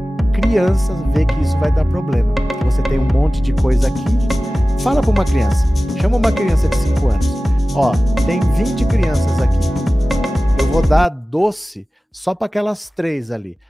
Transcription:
0.19 handpan A3, kick
0.43 analog synth bass A1, handpan C#4, cross-stick
0.56 handpan F#4
0.67 analog synth bass A2, kick
0.80 handpan F#3
0.92 handpan C#3
1.05 analog synth bass A1, handpan C#4
1.16 analog synth bass A2, kick
1.29 cross-stick
1.40 analog synth bass E2, handpan C#4
1.64 handpan F#3, kick
1.78 handpan C#4
1.89 handpan C#3
2.13 handpan G#3, kick
2.37 analog synth bass E1, handpan C#4, cross-stick
2.50 handpan F#4, cross-stick
2.61 kick
2.74 handpan F#3
2.85 analog synth bass D1, handpan C#4, cross-stick
2.98 analog synth bass B1, handpan B3
3.10 kick
3.34 analog synth bass F#1, handpan E3
3.47 handpan C#4
3.58 handpan F#3, analog synth pad A3 C#4 F#4 G#4 C#5, kick, shaker
3.71 handpan C#4, shaker
3.81 handpan C#3, shaker
3.95 high conga, low conga, shaker
4.06 handpan A3, kick, shaker
4.20 high conga, shaker
4.30 analog synth bass F#1, handpan C#4, cross-stick, high conga, low conga, shaker
4.43 handpan F#4, shaker
4.55 analog synth bass F#2, kick, shaker
4.67 handpan F#3, shaker
4.78 handpan C#3, shaker
4.92 analog synth bass F#1, handpan C#4, shaker
5.03 analog synth bass F#2, kick, shaker
5.16 cross-stick, shaker
5.26 analog synth bass C#2, handpan C#4, shaker
5.41 shaker
5.50 handpan F#3, analog synth pad G#3 E4 B4, kick, shaker
5.64 handpan C#4, shaker
5.76 handpan C#3, shaker
5.88 high conga, low conga, shaker
6.00 handpan G#3, kick, shaker
6.12 high conga, shaker
6.24 analog synth bass C#2, handpan C#4, cross-stick, high conga, low conga, shaker
6.37 handpan F#4, cross-stick, shaker
6.48 analog synth bass G#1, kick, shaker
6.61 analog synth bass E2, handpan F#3, shaker
6.72 analog synth bass G#1, handpan C#3, cross-stick, shaker
6.85 analog synth bass C#2, handpan C#4, shaker
6.96 kick, shaker
7.10 shaker
7.21 analog synth bass C#2, handpan C#4, high conga, shaker
7.35 shaker
7.45 handpan F#3, analog synth pad A3 B3 B4 E5, kick, shaker
7.58 handpan C#4, shaker
7.69 handpan C#3, shaker
7.82 high conga, low conga, shaker
7.93 handpan A3, kick, shaker
8.06 high conga, shaker
8.17 analog synth bass A1, handpan C#4, cross-stick, high conga, low conga, shaker
8.30 handpan F#4, shaker
8.41 analog synth bass A2, kick, shaker
8.55 handpan F#3, shaker
8.65 handpan C#3, shaker
8.79 analog synth bass A1, handpan C#4, shaker
8.90 analog synth bass A2, kick, shaker
9.02 cross-stick, shaker
9.14 analog synth bass E2, handpan C#4, shaker
9.28 shaker
9.38 handpan F#3, analog synth pad G#3, kick, shaker
9.51 handpan C#4, shaker
9.62 handpan C#3, shaker
9.76 high conga, low conga, shaker
9.86 handpan G#3, kick, shaker
9.99 high conga, shaker
10.11 analog synth bass E1, handpan C#4, cross-stick, high conga, low conga, shaker
10.24 handpan F#4, cross-stick, shaker
10.35 analog synth bass B1, kick, shaker
10.48 analog synth bass G#1, handpan F#3, shaker
10.59 analog synth bass B1, handpan F#3, cross-stick, shaker
10.72 analog synth bass E1, handpan B3, shaker
10.83 handpan C#4, kick, shaker
10.96 analog synth bass D1, handpan F#3, shaker

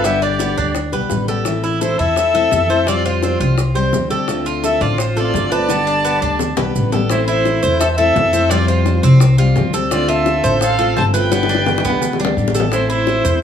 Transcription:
Already playing: upright bass G1
0.04 steel-string acoustic guitar D3 G3 B3 G4, cuban tres B3, trumpet G4, violin E5, high bongo, maracas
0.22 cuban tres D4, trumpet G4, violin D5, high bongo, maracas
0.39 cuban tres B3, high bongo, maracas
0.57 upright bass D2, cuban tres D4, maracas
0.75 muted steel-string acoustic guitar stroke, high bongo, maracas
0.92 upright bass B1, steel-string acoustic guitar G3 B3 G4, cuban tres B4, high bongo, maracas
1.10 upright bass A1, steel-string acoustic guitar D3 G3 B3 G4, high bongo, low bongo, maracas
1.28 steel-string acoustic guitar G3 B3 G4, cuban tres A4, maracas
1.45 steel-string acoustic guitar E3 A3 C4 E4, high bongo, maracas
1.63 cuban tres E4, high bongo, maracas
1.81 trumpet E4, cuban tres A4, violin C5, high bongo, maracas
1.99 upright bass E2, cuban tres E4, trumpet A4, violin E5, maracas
2.16 muted steel-string acoustic guitar stroke, high bongo, maracas
2.34 steel-string acoustic guitar A3 C4 E4, cuban tres A4, high bongo, maracas
2.51 upright bass F2, steel-string acoustic guitar E3 A3 C4 E4, high bongo, low bongo, maracas
2.69 steel-string acoustic guitar A3 C4 E4, cuban tres C5, maracas
2.86 steel-string acoustic guitar F3 G3 C4 G4, cuban tres C4, trumpet F4, violin D5, high bongo, maracas
3.04 trumpet F4, cuban tres F4, violin C5, high bongo, maracas
3.23 cuban tres C4, high bongo, maracas
3.40 upright bass C2, cuban tres F4, maracas
3.58 muted steel-string acoustic guitar stroke, high bongo, maracas
3.75 steel-string acoustic guitar G3 C4 G4, cuban tres C5, high bongo, maracas
3.93 upright bass D2, steel-string acoustic guitar F3 G3 C4 G4, high bongo, low bongo, maracas
4.10 steel-string acoustic guitar G3 C4 G4, cuban tres A4, maracas
4.28 steel-string acoustic guitar D3 A3 C4 F4, high bongo, maracas
4.45 cuban tres F4, high bongo, maracas
4.64 cuban tres A4, trumpet A4, violin E5, high bongo, maracas
4.81 upright bass A1, cuban tres F4, trumpet F4, violin D5, maracas
4.98 trumpet F4, violin C5, muted steel-string acoustic guitar stroke, high bongo, maracas
5.16 steel-string acoustic guitar A3 C4 F4, cuban tres A4, high bongo, maracas
5.22 trumpet F4, violin D5
5.34 upright bass G1, steel-string acoustic guitar D3 A3 C4 F4, high bongo, low bongo, maracas
5.51 steel-string acoustic guitar A3 C4 F4, cuban tres B4, trumpet D5, violin A5, maracas
5.69 steel-string acoustic guitar D3 G3 B3 G4, cuban tres B3, high bongo, maracas
5.87 cuban tres D4, maracas
6.05 cuban tres B3, maracas
6.21 upright bass D2, cuban tres D4, maracas
6.39 muted steel-string acoustic guitar stroke, low bongo, maracas
6.57 upright bass B1, steel-string acoustic guitar G3 B3 G4, cuban tres B4, low bongo, maracas
6.74 upright bass A1, steel-string acoustic guitar D3 G3 B3 G4, maracas
6.92 steel-string acoustic guitar G3 B3 G4, cuban tres A4, low bongo, maracas
7.10 steel-string acoustic guitar E3 A3 C4 E4, trumpet E4, violin C5, high bongo, maracas
7.27 trumpet E4, cuban tres E4, violin C5, maracas
7.45 high bongo, maracas
7.63 upright bass E2, cuban tres C5, high bongo, maracas
7.79 trumpet A4, violin E5, muted steel-string acoustic guitar stroke, high bongo, maracas
7.96 steel-string acoustic guitar A3 C4 E4, trumpet A4, cuban tres A4, violin E5, high bongo, maracas
8.16 upright bass F2, steel-string acoustic guitar E3 A3 C4 E4, high bongo, low bongo, maracas
8.33 steel-string acoustic guitar A3 C4 E4, cuban tres C5, high bongo, maracas
8.49 steel-string acoustic guitar F3 G3 C4 G4, cuban tres C4, trumpet F4, violin D5, high bongo, maracas
8.68 trumpet F4, cuban tres F4, violin C5, maracas
8.86 high bongo, maracas
9.03 upright bass C2, cuban tres C4, high bongo, maracas
9.20 muted steel-string acoustic guitar stroke, high bongo, maracas
9.38 steel-string acoustic guitar G3 C4 G4, cuban tres F4, high bongo, maracas
9.56 upright bass D2, steel-string acoustic guitar F3 G3 C4 G4, high bongo, low bongo, maracas
9.73 steel-string acoustic guitar G3 C4 G4, cuban tres A4, high bongo, maracas
9.91 steel-string acoustic guitar D3 A3 C4 F4, trumpet F4, violin D5, high bongo, maracas
10.08 cuban tres F4, trumpet A4, violin E5, maracas
10.26 high bongo, maracas
10.44 upright bass A1, cuban tres C5, high bongo, maracas
10.61 trumpet A4, violin F5, muted steel-string acoustic guitar stroke, high bongo, maracas
10.79 steel-string acoustic guitar A3 C4 F4, cuban tres A4, high bongo, maracas
10.96 upright bass G1, steel-string acoustic guitar D3 A3 C4, trumpet C5, violin A5, high bongo, low bongo, maracas
11.14 steel-string acoustic guitar A3 C4 F4, cuban tres B4, trumpet B4, violin G5, high bongo, maracas
11.31 steel-string acoustic guitar D3 G3 B3 G4, cuban tres B3, high bongo, maracas
11.43 high bongo
11.49 cuban tres D4, maracas
11.55 high bongo
11.66 low bongo, maracas
11.78 high bongo
11.84 upright bass D2, cuban tres B3, maracas
11.90 low bongo
12.01 muted steel-string acoustic guitar stroke, low bongo, maracas
12.13 low bongo
12.19 steel-string acoustic guitar G3 B3 G4, cuban tres D4, maracas
12.25 low bongo
12.37 upright bass A1, steel-string acoustic guitar D3 G3 B3 G4, maracas
12.48 low bongo
12.54 steel-string acoustic guitar G3 B3 G4, cuban tres A4, maracas
12.60 low bongo
12.71 steel-string acoustic guitar E3 A3 C4 E4, trumpet E4, violin C5, high bongo, maracas
12.90 cuban tres E4, trumpet E4, violin C5, maracas
13.07 high bongo, maracas
13.25 upright bass E2, cuban tres C5, high bongo, maracas

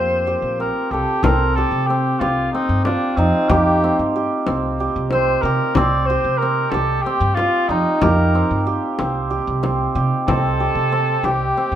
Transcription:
Already playing: upright bass F2, hammered dulcimer A#3 C4 F4 G4, cor anglais C5
0.27 hammered dulcimer G4
0.42 upright bass A#1
0.60 hammered dulcimer C4, cor anglais A#4
0.91 upright bass C2, cor anglais G4, hammered dulcimer A4
1.23 upright bass C2, hammered dulcimer C4, cor anglais A#4, frame drum
1.55 hammered dulcimer G4, cor anglais A4
1.71 upright bass C3
1.87 hammered dulcimer C4, cor anglais G4
2.20 upright bass C2, cor anglais F4, hammered dulcimer G4, frame drum
2.52 hammered dulcimer C4, cor anglais D#4, frame drum
2.69 upright bass G2
2.84 cor anglais D4, hammered dulcimer F4, frame drum
3.16 upright bass F2, cor anglais C4, hammered dulcimer D#4
3.49 upright bass F2, cor anglais G4, hammered dulcimer G4, frame drum
3.84 hammered dulcimer C4
3.99 upright bass G2
4.16 hammered dulcimer G4
4.47 upright bass C2, hammered dulcimer C4, frame drum
4.79 hammered dulcimer G4, frame drum
4.96 upright bass C2
5.11 hammered dulcimer C4, cor anglais C5, frame drum
5.41 upright bass C3, cor anglais A#4
5.45 hammered dulcimer G4
5.75 upright bass C2, hammered dulcimer C4, cor anglais D5, frame drum
6.06 cor anglais C5
6.10 hammered dulcimer G4
6.24 upright bass C3
6.37 cor anglais A#4
6.42 hammered dulcimer C4
6.69 upright bass C2, cor anglais A4, frame drum
6.74 hammered dulcimer G4
7.02 cor anglais G4, frame drum
7.06 hammered dulcimer C4
7.20 upright bass G2
7.35 cor anglais F4, frame drum
7.39 hammered dulcimer F4
7.68 upright bass F2, cor anglais D#4, hammered dulcimer D#4
8.02 upright bass F2, hammered dulcimer G4, cor anglais A#4, frame drum
8.35 hammered dulcimer C4
8.51 upright bass G2
8.66 hammered dulcimer G4, frame drum
8.99 upright bass C2, hammered dulcimer C4, frame drum
9.30 hammered dulcimer G4, frame drum
9.47 upright bass C2
9.63 hammered dulcimer C4, frame drum
9.95 upright bass C3, hammered dulcimer G4
10.27 upright bass C2, hammered dulcimer C4, cor anglais A4, frame drum
10.60 hammered dulcimer G4
10.75 upright bass C3
10.92 hammered dulcimer C4
11.23 upright bass C2, cor anglais G4, hammered dulcimer G4, frame drum
11.56 hammered dulcimer C4, frame drum
11.72 upright bass G2

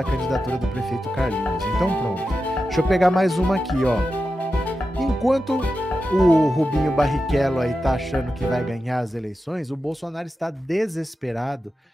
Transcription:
Already playing: nylon-string guitar E2
0.01 pan flute B4 D5, quena B5 D6
0.06 nylon-string guitar B3 E4 G4, charango E4 G4 B4 E5 G5, bombo low
0.18 pan flute A4, quena A5
0.34 charango E4 B4 E5 G5, bombo rim, bombo low
0.47 charango E4 B4 G5, pan flute G4, quena G5
0.61 nylon-string guitar G2, charango G4 B4 D5 G5 B5, bombo low
0.75 pan flute G4, quena G5
0.92 charango B4 D5 G5 B5
1.02 pan flute A4, charango B4 D5 B5, quena A5
1.16 nylon-string guitar B3 D4 G4, charango G4 B4 D5 G5 B5, pan flute B4, quena B5, bombo low
1.30 pan flute A4, quena A5
1.45 charango B4 D5 G5 B5, bombo rim, bombo low
1.59 pan flute B4, charango B4 D5 B5, quena B5, bombo low
1.73 nylon-string guitar A2, charango E4 A4 C5 E5 A5, bombo low
1.87 pan flute G4, quena G5
2.02 charango E4 A4 E5 A5
2.15 charango E4 A4 A5, pan flute G4, quena G5
2.25 nylon-string guitar C4 E4 A4, pan flute B4 C5, quena B5 C6
2.30 charango E4 A4 C5 E5 A5, bombo low
2.42 pan flute A4, quena A5
2.57 charango E4 A4 E5 A5, bombo rim, bombo low
2.69 pan flute F#4, charango A4 A5, quena F#5, bombo low
2.74 charango E4
2.84 nylon-string guitar B2, charango B4 D#5 F#5, bombo low
2.99 pan flute F#4, quena F#5
3.13 charango B4 D#5 F#5, bombo rim
3.28 pan flute A4, charango D#5 F#5, quena A5
3.38 nylon-string guitar B3 D#4 F#4, charango B4 D#5 F#5, bombo low
3.43 pan flute B4, quena B5
3.56 pan flute A4, quena A5
3.69 charango B4 D#5 F#5, bombo rim, bombo low
3.76 pan flute D5, quena D6
3.83 pan flute B4, charango D#5 F#5, quena B5, bombo low
3.95 nylon-string guitar E3, charango E4 G4 E5 G5 B5, bombo low
4.10 pan flute G4, quena G5
4.24 charango E4 E5 G5 B5
4.37 charango E4 E5 B5, pan flute G4, quena G5
4.51 nylon-string guitar B3 E4 G4, charango E4 G4 E5 G5 B5, pan flute B4, quena B5, bombo low
4.65 pan flute A4, quena A5
4.80 charango E4 E5 G5 B5, bombo rim, bombo low
4.94 charango E4 E5 B5, pan flute G4, quena G5, bombo low
5.08 nylon-string guitar G2, charango G4 B4 D5 G5 B5, bombo low
5.34 charango B4 D5 G5 B5
5.48 pan flute A4, charango B4 D5 B5, quena A5
5.58 nylon-string guitar B3, pan flute B4 D5, quena B5 D6
5.62 nylon-string guitar D4 G4, charango G4 B4 D5 G5 B5, bombo low
5.74 pan flute A4, quena A5
5.91 charango B4 D5 G5 B5, bombo rim, bombo low
6.01 pan flute B4, quena B5, charango B5, bombo low
6.05 charango B4 D5
6.18 nylon-string guitar A2, charango E4 A4 C5 E5 A5, bombo low
6.29 pan flute A4
6.34 quena A5
6.46 charango E4 A4 E5 A5
6.58 charango E4 A4 A5, pan flute A4, quena A5
6.71 nylon-string guitar C4 E4 A4, charango E4 C5 E5 A5, pan flute G4, quena G5
6.75 charango A4, bombo low
6.99 pan flute A4, charango E5, quena A5, bombo rim, bombo low
7.03 charango E4 A4 A5
7.16 charango E4 A4 A5, bombo low
7.29 nylon-string guitar E2, pan flute E4, charango E4 G4 B4 E5 G5, quena E5, bombo low
7.59 charango E4 B4 E5 G5
7.70 charango E4 B4 G5
7.85 nylon-string guitar B3 E4 G4, charango E4 G4 B4 E5 G5, bombo low
8.13 charango E4 B4 E5 G5, bombo rim, bombo low
8.28 charango E4 B4 G5, bombo low
8.40 nylon-string guitar E2 B2 E3 G3 B3 G4, charango E4 G4 B4 E5 G5, pan flute B4, quena B4, bombo low

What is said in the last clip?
a candidatura do prefeito Carlinhos. Então, pronto. Deixa eu pegar mais uma aqui, ó. Enquanto o Rubinho Barrichello aí tá achando que vai ganhar as eleições, o Bolsonaro está desesperado